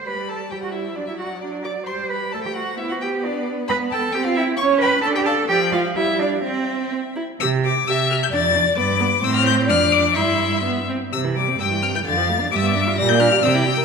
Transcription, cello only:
X:1
M:2/4
L:1/16
Q:1/4=131
K:G
V:1 name="Cello"
B2 A2 G F E2 | D E F2 D2 d2 | c2 B2 A G F2 | E F G2 D2 z2 |
[K:C] B2 A2 G F E2 | ^c2 B2 A G A2 | G2 F2 E2 D2 | C4 z4 |
C,4 C,4 | F,,4 G,,4 | A,,4 F,,4 | G,,6 z2 |
C,4 G,,4 | F,,4 G,,4 | [K:Gdor] B,,4 C,4 |]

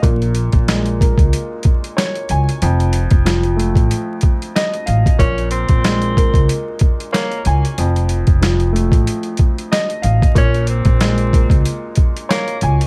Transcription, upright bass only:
X:1
M:4/4
L:1/16
Q:"Swing 16ths" 1/4=93
K:Bbm
V:1 name="Upright bass" clef=bass
B,,,3 B,,,4 D,, z6 D,, z | F,,,3 F,,,4 =A,,, z6 A,,, z | B,,,3 B,,,4 D,, z6 D,, z | F,,,3 F,,,4 =A,,, z6 A,,, z |
B,,,3 B,,,4 D,, z6 D,, z |]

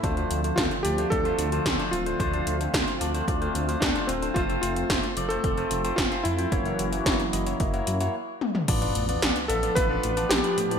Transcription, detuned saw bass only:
X:1
M:4/4
L:1/8
Q:1/4=111
K:Ddor
V:1 name="Detuned saw bass" clef=bass
D,, D,, D,, D,, D,, D,, D,, D,,, | D,, D,, D,, D,, D,, D,, D,, D,,, | F,,, F,,, F,,, F,,, F,,, F,,, F,,, F,, | ^F,,, F,,, F,,, F,,, F,,, ^F,, z2 |
A,,, A,,, A,,, A,,, A,,, A,,, A,,, A,, |]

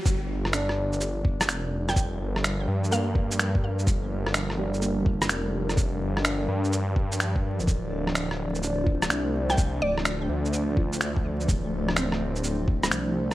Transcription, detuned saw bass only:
X:1
M:4/4
L:1/16
Q:"Swing 16ths" 1/4=126
K:Gm
V:1 name="Detuned saw bass" clef=bass
G,,,12 F,,,4- | F,,,2 G,,,4 G,,8- G,,2 | G,,,12 F,,,4- | F,,,2 G,,,4 G,,8- G,, F,,, |
D,,,12 C,,4- | C,,2 D,,,4 D,,8- D,,2 | D,,,12 C,,4 |]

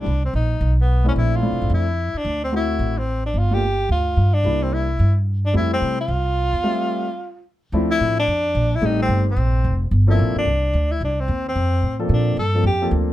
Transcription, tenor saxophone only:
X:1
M:4/4
L:1/8
Q:"Swing" 1/4=219
K:F
V:1 name="Tenor saxophone"
D C _E3 =B,2 ^C | E F3 E3 D- | D C E3 C2 D | F G3 F3 D- |
D C E3 z2 D | E C2 F4- F- | F6 z2 | [K:Dm] z E2 D4 E |
_E C2 C4 z | z E2 D4 E | D C2 C4 z | D2 A2 G2 z2 |]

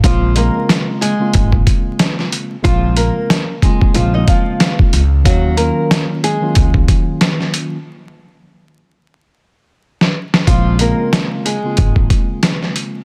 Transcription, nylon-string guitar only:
X:1
M:4/4
L:1/16
Q:"Swing 16ths" 1/4=92
K:Bbm
V:1 name="Nylon-string guitar"
[F,F]2 [B,B]4 [A,A]3 z6 z | [F,F]2 [B,B]4 [A,A]2 [F,F] [Ee] [F,F]3 z3 | [G,G]2 [B,B]4 [A,A]3 z6 z | z16 |
[F,F]2 [B,B]4 [A,A]3 z6 z |]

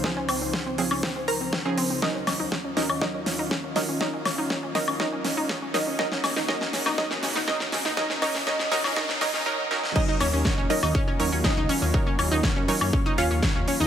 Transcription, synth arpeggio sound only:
X:1
M:4/4
L:1/16
Q:1/4=121
K:Ebdor
V:1 name="Synth arpeggio sound"
C D C C c C C D C C c C C D C C | d D D E D D d D d D D E D D d D | d D D E D D d D d D D E D D d D | d D D E d D D E d D D E d D D E |
d D d D d D d D d D d D z4 | [Dd] [Ee] [Dd] [Dd] [dd'] [Dd] [Dd] [Ee] [Dd] [Dd] [dd'] [Dd] [Dd] [Ee] [Dd] [Dd] | [dd'] [Dd] [Dd] [Ee] [Dd] [Dd] [dd'] [Dd] [Dd] [Ee] [Dd] [Dd] [dd'] [Dd] [Dd] [Ee] |]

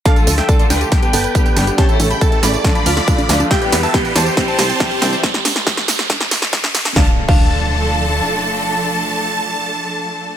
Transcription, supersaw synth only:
X:1
M:4/4
L:1/16
Q:1/4=139
K:Ddor
V:1 name="Supersaw synth"
[df] A A [eg] A A [Bg] G G [Bg]6 z | [^ca] A A [gb] A A [db] d d [db]6 z | [eg] B B [ea] B B [ca] c c [ca]6 z | z16 |
a z2 a12- a- | a16 |]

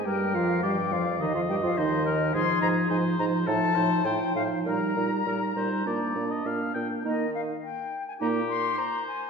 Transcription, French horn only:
X:1
M:4/4
L:1/16
Q:1/4=104
K:Eb
V:1 name="French horn" clef=bass
G,2 F,2 G,2 F,2 E, F, G, F, E,4 | F,2 F,2 F,2 F,2 F,2 F,2 F,2 F,2 | G,2 G,2 G,2 G,2 B,2 B,2 B,2 B,2 | B,2 z6 B,2 z6 |]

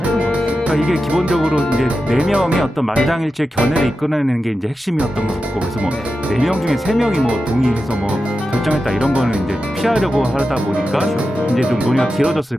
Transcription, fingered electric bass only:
X:1
M:4/4
L:1/16
Q:1/4=97
K:Gm
V:1 name="Fingered electric bass" clef=bass
G,,,3 D,, D,,3 D,,4 G,,, G,,,4 | G,,, z2 G,,, z3 G,,, G,,, z6 z | G,,,3 G,,, D,,3 D,,4 D,, D,,3 D,, | D,,3 D,, _A,,3 =A,,, G,,,3 D,, D,,3 G,, |
C,,3 C,, G,,3 G,,4 G,, G,,3 G,, |]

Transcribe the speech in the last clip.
했던 것 같아요. 그러니까 이게 기본적으로 이제 네 명의 어떤 만장일치의 견해를 이끌어내는 게 이제 핵심이었던 것 같고 그래서 뭐 네. 네명 중에 세 명이 뭐 동의해서 뭐 결정했다 이런 거는 이제 피하려고 하다 보니까 그렇죠. 이제 좀 논의가 길어졌을